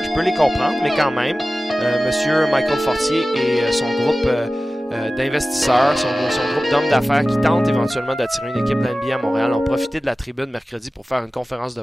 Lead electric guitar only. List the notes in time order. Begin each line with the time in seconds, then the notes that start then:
Already playing: F5
1.40 F5
1.71 D#5
2.69 A4
3.36 A#4
3.68 A#4
5.63 C5 D#5
5.97 C5 D#5
6.29 C4 A4
6.64 A#4